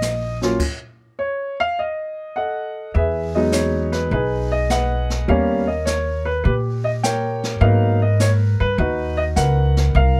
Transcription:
Already playing: upright bass A#1, upright piano D#5
0.02 snare, hi-hat pedal
0.41 upright piano F#3 A#3 C#4 F4, snare
0.60 kick, crash
1.19 upright piano C#5
1.60 upright piano F5
1.79 upright piano D#5
2.36 upright piano A4 D#5 F#5
2.94 upright bass E2, upright piano G#4 B4 E5, brush sweep
3.35 upright piano F#3 G#3 B3 D#4 D#5
3.52 upright piano C#5, snare, hi-hat pedal
3.92 upright piano B4, snare
4.11 upright bass B1, upright piano D#4 G#4 B4, brush sweep
4.52 upright piano D#5
4.70 upright piano B4 D#5 F#5, snare, hi-hat pedal
5.10 snare
5.28 upright bass D#2, upright piano G3 A#3 B3 C#4 A#4 C#5 F5, brush sweep
5.67 upright piano D#5
5.85 upright piano C#5, snare, hi-hat pedal
6.25 upright piano B4
6.44 upright bass A#2, upright piano G4 B4, brush sweep
6.84 upright piano D#5
7.03 upright piano A#4 C#5 G5, snare, hi-hat pedal
7.44 snare
7.61 upright bass G#2, upright piano F#3 A#3 B3 D#4 A#4 B4 F5, brush sweep
8.02 upright piano D#5
8.20 upright piano C#5, snare, hi-hat pedal
8.60 upright bass G2, upright piano B4
8.78 upright bass D#2, upright piano D#4 F#4 B4, brush sweep
9.17 upright piano D#5
9.36 upright bass C#2, upright piano A#4 B4 F#5, snare, hi-hat pedal
9.77 snare
9.95 upright bass C2, upright piano A#4 F5, brush sweep

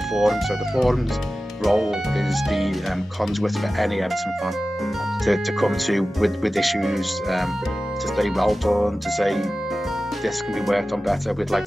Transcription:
Already playing: soprano saxophone G#5
0.00 upright bass A#1, ride
0.28 soprano saxophone F5, snare, ride
0.41 upright bass G#1, soprano saxophone F#5, hi-hat pedal, ride
0.68 ride
0.82 upright bass F#1, ride
1.09 grand piano A#3 D#4 G#4 C#5, ride
1.22 upright bass A#1, ride
1.50 ride
1.64 upright bass F2, grand piano C4 F4 A#4 D#5, hi-hat pedal, ride
1.68 soprano saxophone D#5
1.93 soprano saxophone F#5
2.04 upright bass C#2, grand piano A#3 D#4 G#4 C#5, hi-hat pedal, ride
2.32 soprano saxophone G#5, ride
2.45 upright bass D#2, grand piano C4 F4 A#4 D#5, soprano saxophone D#5, ride
2.72 snare
2.86 upright bass F#2, hi-hat pedal, ride
3.14 ride
3.27 upright bass G#2, ride
3.55 grand piano F3 A#3 D#4 G#4 A#4, snare
3.69 upright bass F2, open hi-hat
4.10 soprano saxophone F5, closed hi-hat
4.38 soprano saxophone C#5, open hi-hat
4.51 soprano saxophone C5, closed hi-hat
4.79 grand piano G#3 C#4 G4 A#4, open hi-hat
4.92 upright bass G#2, soprano saxophone A#4, open hi-hat
5.19 soprano saxophone G#4, kick, ride
5.61 grand piano C3 F4 A#4 C#5, open hi-hat
5.73 upright bass F#2, open hi-hat
6.14 upright bass F2, grand piano C#4 G4 C5 D#5, open hi-hat
6.55 soprano saxophone F5, closed hi-hat
6.82 grand piano C#4 G4 C5 D#5, soprano saxophone C#5, open hi-hat
6.91 soprano saxophone B4 C5
6.97 closed hi-hat
7.24 muted upright bass stroke, open hi-hat
7.34 soprano saxophone A#4
7.38 upright bass C2, open hi-hat
7.62 grand piano A#3 D#4, soprano saxophone C5, kick, ride
7.67 grand piano G#4 C5
8.06 grand piano A#3 D#4 G#4 A#4, soprano saxophone C#5, open hi-hat
8.16 soprano saxophone C5
8.21 soprano saxophone A#4, closed hi-hat
8.34 soprano saxophone C5, snare
8.47 upright bass A#2, snare, open hi-hat
8.60 upright bass D#2, grand piano A#3 D#4 G#4 C#5, open hi-hat
9.02 soprano saxophone F5, closed hi-hat
9.30 grand piano G#3 C#4 F#4 C5, soprano saxophone C#5, open hi-hat
9.43 soprano saxophone C5, closed hi-hat
9.70 grand piano C4 F4 A#4 D#5, open hi-hat
9.84 upright bass A#1, soprano saxophone A#4, open hi-hat
10.12 soprano saxophone G#4, snare, ride
10.53 grand piano G#3 C#4 F#4 C5, open hi-hat
10.67 closed hi-hat
11.07 upright bass F#1, open hi-hat
11.48 closed hi-hat
11.52 soprano saxophone F#4

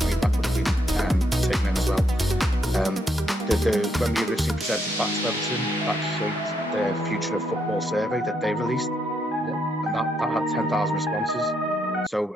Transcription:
Already playing: analog synth pad G#3 B3 D#4 E4
0.01 analog synth bass E1, synth arpeggio sound D#4, open hi-hat, shaker
0.12 synth arpeggio sound E4, closed hi-hat, shaker
0.23 synth arpeggio sound G#3, kick, closed hi-hat, shaker
0.33 synth arpeggio sound B3, closed hi-hat, shaker
0.44 analog synth bass B1, synth arpeggio sound D#4, cross-stick, clap, open hi-hat, shaker
0.55 synth arpeggio sound E4, closed hi-hat, shaker
0.66 synth arpeggio sound G#3, kick, clap, closed hi-hat, shaker
0.77 synth arpeggio sound B3, closed hi-hat
0.88 analog synth bass E1, synth arpeggio sound D#4, open hi-hat, shaker
0.99 synth arpeggio sound E4, cross-stick, closed hi-hat, shaker
1.10 synth arpeggio sound F#3, analog synth pad F#3 F#4, kick, closed hi-hat, shaker
1.21 synth arpeggio sound B3, closed hi-hat, shaker
1.32 analog synth bass B1, synth arpeggio sound D#4, open hi-hat, shaker
1.43 synth arpeggio sound F#4, closed hi-hat, shaker
1.54 synth arpeggio sound F#3, kick, clap, closed hi-hat, shaker
1.65 synth arpeggio sound B3, closed hi-hat
1.76 analog synth bass B1, synth arpeggio sound D#4, open hi-hat, shaker
1.87 synth arpeggio sound F#4, closed hi-hat, shaker
1.98 synth arpeggio sound F#3, kick, closed hi-hat, shaker
2.09 synth arpeggio sound B3, closed hi-hat, shaker
2.20 analog synth bass F#1, synth arpeggio sound D#4, open hi-hat, shaker
2.31 synth arpeggio sound F#4, closed hi-hat, shaker
2.41 kick, clap, closed hi-hat, shaker
2.52 synth arpeggio sound B3, closed hi-hat
2.63 analog synth bass B1, synth arpeggio sound D#4, cross-stick, open hi-hat, shaker
2.74 synth arpeggio sound F#4, closed hi-hat, shaker
2.85 analog synth pad G3 A#3 G4, synth arpeggio sound G3, closed hi-hat, shaker
2.96 synth arpeggio sound A#3, closed hi-hat, shaker
3.07 analog synth bass D#2, synth arpeggio sound D#4, open hi-hat, shaker
3.18 synth arpeggio sound G4, cross-stick, closed hi-hat, shaker
3.29 synth arpeggio sound G3, clap, closed hi-hat, shaker
3.40 synth arpeggio sound A#3, closed hi-hat
3.51 analog synth bass D#2, synth arpeggio sound D#4, open hi-hat, shaker
3.62 synth arpeggio sound G4, closed hi-hat, shaker
3.73 synth arpeggio sound G3, closed hi-hat, shaker
3.84 synth arpeggio sound A#3, open hi-hat, shaker
3.95 analog synth bass D#2, synth arpeggio sound G3, cross-stick, clap, open hi-hat, shaker
4.06 synth arpeggio sound A#4, closed hi-hat, shaker
4.17 synth arpeggio sound A#3, clap, closed hi-hat, shaker
4.28 synth arpeggio sound G4, closed hi-hat
4.39 analog synth bass D#2, synth arpeggio sound G4, open hi-hat, shaker
4.50 synth arpeggio sound A#3, cross-stick, closed hi-hat, shaker
4.61 analog synth pad D#3 G#3 F#4 B4, supersaw synth D#5, crash, downlifter
4.94 supersaw synth F#5
5.15 supersaw synth G#5
5.48 supersaw synth G#5
5.81 supersaw synth E5
6.03 supersaw synth G#5
6.36 analog synth pad E3 B3 G#4 D#5, supersaw synth E5
6.69 supersaw synth G#5
6.91 supersaw synth B5
7.23 supersaw synth B5
7.56 supersaw synth F#5
7.78 supersaw synth B5
8.11 analog synth pad D#3 B3 F#4, supersaw synth F#5
8.44 supersaw synth A#5
8.66 supersaw synth B5
8.99 supersaw synth B5
9.31 supersaw synth G#5
9.53 supersaw synth B5
9.86 analog synth pad D#3 A#3 G4, supersaw synth G5
10.19 supersaw synth A#5
10.41 supersaw synth A#5
10.74 supersaw synth A#5
11.07 supersaw synth G#5
11.28 supersaw synth D#5
11.61 analog synth pad F#3 B3 G#4, supersaw synth D#5
11.94 supersaw synth F#5

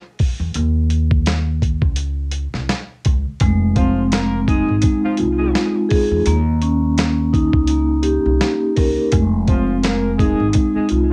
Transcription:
0.19 kick, open hi-hat
0.40 upright bass E2
0.54 upright bass D#2, closed hi-hat
0.90 closed hi-hat
1.11 kick
1.26 snare, closed hi-hat
1.62 kick, closed hi-hat
1.82 upright bass C#2, kick
1.96 closed hi-hat
2.31 closed hi-hat
2.54 upright bass C2, snare
2.69 snare, closed hi-hat
3.05 upright bass C#2, kick, closed hi-hat
3.40 upright bass F1, vibraphone G#3, kick, closed hi-hat
3.76 horn section F3 F4, vibraphone C4, kick, closed hi-hat
4.12 vibraphone G#3, horn section A#3 A#4, snare, closed hi-hat
4.47 horn section G#3 G#4, vibraphone D#4, kick, closed hi-hat
4.69 upright bass G#1
4.82 vibraphone G#3, kick, closed hi-hat
5.04 horn section F3 F4, muted upright bass stroke
5.17 upright bass C2, vibraphone F4, closed hi-hat
5.39 horn section G#3 G#4
5.54 vibraphone G#3, snare, closed hi-hat
5.89 vibraphone G#4, kick, open hi-hat
6.11 upright bass E2
6.26 upright bass D#2, vibraphone A#3, closed hi-hat
6.62 vibraphone C#4, closed hi-hat
6.98 vibraphone A#3, snare, closed hi-hat
7.33 vibraphone D#4, kick, closed hi-hat
7.53 upright bass C#2, kick
7.67 vibraphone A#3, closed hi-hat
8.03 vibraphone G4, closed hi-hat
8.26 upright bass C2
8.41 vibraphone A#3, snare, closed hi-hat
8.76 upright bass C#2, vibraphone A#4, kick, open hi-hat
9.12 upright bass F1, vibraphone G#3, kick, closed hi-hat
9.47 horn section F3 F4, vibraphone C4, kick, closed hi-hat
9.83 vibraphone G#3, horn section A#3 A#4, snare, closed hi-hat
10.18 horn section G#3 G#4, vibraphone D#4, kick, closed hi-hat
10.40 upright bass G#1
10.53 vibraphone G#3, kick, closed hi-hat
10.76 horn section G#3 G#4, muted upright bass stroke
10.89 upright bass C2, vibraphone F4, closed hi-hat

